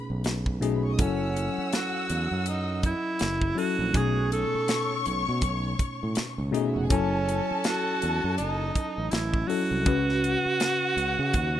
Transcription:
Already playing: tine electric piano B2 A3 C#4 D#4 G#4, string section B4 B5
0.10 fingered electric bass B1
0.24 snare, closed hi-hat
0.46 kick
0.61 tine electric piano B2 A3 C#4 D#4 G#4, string section A4 A5, closed hi-hat
0.74 string section B4 B5
0.84 string section C#5 C#6
0.91 string section D#5 D#6
0.97 fingered electric bass F#1, tine electric piano F#3 C#4 E4 A4, string section F#5 E6, kick, closed hi-hat
1.01 tenor saxophone C#4
1.36 closed hi-hat
1.58 muted fingered electric bass stroke
1.73 tenor saxophone F#4, snare, closed hi-hat
2.10 fingered electric bass E2, closed hi-hat
2.31 fingered electric bass F#2
2.46 tenor saxophone D#4, closed hi-hat
2.83 tenor saxophone E4, kick, closed hi-hat
3.19 fingered electric bass F#1, snare, closed hi-hat
3.42 kick
3.55 tine electric piano F#3 C#4 E4 A4, tenor saxophone F#4, open hi-hat
3.79 fingered electric bass A#1
3.92 fingered electric bass B1, tine electric piano B2 A3 C#4 D#4 G#5, string section C#5 C#6, kick, closed hi-hat
3.97 tenor saxophone G#4
4.32 tenor saxophone A4, closed hi-hat
4.55 muted fingered electric bass stroke
4.68 snare, closed hi-hat
5.06 fingered electric bass B1, closed hi-hat
5.29 fingered electric bass B2
5.41 fingered electric bass B1, kick, closed hi-hat
5.79 kick, closed hi-hat
6.03 fingered electric bass A2
6.15 muted fingered electric bass stroke, snare, closed hi-hat
6.38 fingered electric bass C#2
6.51 tine electric piano B2 A3 C#4 D#4 G#4, string section D#4 D#5, closed hi-hat
6.65 string section E4 E5
6.75 fingered electric bass F1, string section F#4 F#5
6.83 string section G#4 G#5
6.89 fingered electric bass F#1, tine electric piano F#3 C#4 E4 A4, tenor saxophone C#4, string section A4 A5, kick, closed hi-hat
7.29 closed hi-hat
7.51 muted fingered electric bass stroke
7.64 tenor saxophone F#4, snare, closed hi-hat
8.02 fingered electric bass E2, closed hi-hat
8.24 fingered electric bass F#2
8.38 fingered electric bass F#1, tenor saxophone D#4, closed hi-hat
8.76 kick, closed hi-hat
8.98 fingered electric bass A1
9.11 fingered electric bass A1, tenor saxophone E4, snare, closed hi-hat
9.34 kick
9.47 tine electric piano F#3 C#4 E4 A4, tenor saxophone F#4, open hi-hat
9.71 fingered electric bass C2
9.85 fingered electric bass C#2, tine electric piano C#3 C#4 F#4 B4, string section F#4 F#5, kick, closed hi-hat
10.09 snare
10.24 closed hi-hat
10.46 muted fingered electric bass stroke
10.60 snare, closed hi-hat
10.97 fingered electric bass C#2, closed hi-hat
11.19 fingered electric bass C#3
11.33 fingered electric bass D#2, kick, closed hi-hat

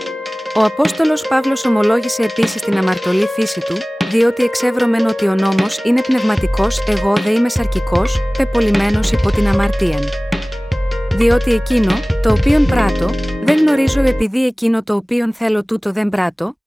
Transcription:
Already playing: harp A#4 D#5
0.01 closed hi-hat
0.06 harp C5, closed hi-hat
0.26 harp D#5, closed hi-hat
0.32 closed hi-hat
0.39 closed hi-hat
0.45 harp C5, closed hi-hat
0.50 closed hi-hat
0.55 closed hi-hat
0.60 closed hi-hat
0.65 harp D#5, closed hi-hat
0.85 harp D#5, snare, closed hi-hat
0.95 closed hi-hat
1.04 harp A#4, closed hi-hat
1.24 harp C5, closed hi-hat
1.44 harp C5, closed hi-hat
1.64 harp C5, closed hi-hat
1.84 harp D#5, closed hi-hat
2.03 harp C5, closed hi-hat
2.23 harp D#5, closed hi-hat
2.30 closed hi-hat
2.36 closed hi-hat
2.43 harp D#5, snare, closed hi-hat
2.48 closed hi-hat
2.53 closed hi-hat
2.58 closed hi-hat
2.63 harp A#4, closed hi-hat
2.72 snare
2.82 harp C5, closed hi-hat
2.87 closed hi-hat
2.92 closed hi-hat
2.97 closed hi-hat
3.02 harp C5, open hi-hat
3.22 harp C#5, closed hi-hat
3.41 harp D#5, closed hi-hat
3.48 closed hi-hat
3.55 closed hi-hat
3.61 harp C#5, closed hi-hat
3.66 closed hi-hat
3.71 closed hi-hat
3.76 closed hi-hat
3.81 harp D#5, closed hi-hat
4.01 harp D#5, snare, closed hi-hat
4.11 closed hi-hat
4.20 harp A#4, closed hi-hat
4.40 harp C5, closed hi-hat
4.60 harp A#4, closed hi-hat
4.80 harp A#4, closed hi-hat
4.99 harp C#5, closed hi-hat
5.09 closed hi-hat
5.19 harp A#4, closed hi-hat
5.39 harp D#5, closed hi-hat
5.45 closed hi-hat
5.52 closed hi-hat
5.59 harp D#5, snare, closed hi-hat
5.65 closed hi-hat
5.72 closed hi-hat
5.78 harp A#4, closed hi-hat
5.98 harp C5, closed hi-hat
6.05 closed hi-hat
6.11 closed hi-hat
6.18 harp C5, open hi-hat
6.37 808-style bass F1, harp C5, kick, closed hi-hat
6.57 harp D#5, closed hi-hat
6.64 closed hi-hat
6.70 closed hi-hat
6.77 harp C5, closed hi-hat
6.82 closed hi-hat
6.87 closed hi-hat
6.92 closed hi-hat
6.97 harp D#5, closed hi-hat
7.16 harp D#5, snare, closed hi-hat
7.26 closed hi-hat
7.36 harp A#4, closed hi-hat
7.56 808-style bass F1, harp C5, kick, closed hi-hat
7.76 harp C5, closed hi-hat
7.95 808-style bass F1, harp C5, kick, closed hi-hat
8.05 cross-stick
8.15 808-style bass F1, harp D#5, closed hi-hat
8.35 harp C5, closed hi-hat
8.54 harp D#5, closed hi-hat
8.61 closed hi-hat
8.68 closed hi-hat
8.74 harp D#5, snare, closed hi-hat
8.79 closed hi-hat
8.84 closed hi-hat
8.89 closed hi-hat
8.94 808-style bass F1, harp A#4, kick, closed hi-hat
9.04 snare
9.14 808-style bass C2, harp C5, kick, closed hi-hat
9.19 closed hi-hat
9.24 808-style bass F1, kick, closed hi-hat
9.29 closed hi-hat
9.34 808-style bass F1, harp C5, kick, open hi-hat
9.53 808-style bass F1, harp C#5, kick, closed hi-hat
9.63 cross-stick
9.73 harp D#5, closed hi-hat
9.80 closed hi-hat
9.86 closed hi-hat
9.93 harp C#5, closed hi-hat
9.98 closed hi-hat
10.03 closed hi-hat
10.08 closed hi-hat
10.13 harp D#5, closed hi-hat
10.32 harp D#5, snare, closed hi-hat
10.42 closed hi-hat
10.52 harp A#4, closed hi-hat
10.72 808-style bass F1, harp C5, kick, closed hi-hat
10.91 harp A#4, closed hi-hat
11.11 808-style bass F1, harp A#4, kick, closed hi-hat
11.21 cross-stick
11.31 808-style bass F1, harp C#5, closed hi-hat
11.41 closed hi-hat
11.51 harp A#4, closed hi-hat
11.70 harp D#5, closed hi-hat
11.77 closed hi-hat
11.84 closed hi-hat
11.90 harp D#5, cross-stick, snare, closed hi-hat
11.97 closed hi-hat
12.03 closed hi-hat
12.10 808-style bass F1, harp A#4, kick, closed hi-hat
12.29 808-style bass F2, harp C5, kick, closed hi-hat
12.36 808-style bass D#1, kick, closed hi-hat
12.43 closed hi-hat
12.49 808-style bass F1, harp C5, kick, open hi-hat
12.65 808-style bass F1, synth keys F3 C4, harp C5, kick, closed hi-hat
12.71 synth keys D#4 G#4
12.79 cross-stick
12.89 harp D#5, closed hi-hat
12.95 closed hi-hat
13.02 closed hi-hat
13.09 harp C5, closed hi-hat
13.14 closed hi-hat
13.19 closed hi-hat
13.23 closed hi-hat
13.28 harp D#5, closed hi-hat
13.48 harp D#5, snare, closed hi-hat
13.58 closed hi-hat
13.68 harp A#4, closed hi-hat
13.88 808-style bass F1, harp C5, kick, closed hi-hat
14.07 harp C5, closed hi-hat

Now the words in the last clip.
Ο Απόστολος Παύλος ομολόγησε επίσης την αμαρτωλή φύση του, διότι εξεύρωμεν ότι ο νόμος είναι πνευματικός, εγώ δε είμαι σαρκικός, πεπολιμένο υπό την αμαρτίαν. Διότι εκείνο, το οποίον πράττω, δεν γνωρίζω επειδή εκείνο το οποίον θέλω τούτο δεν πράττω,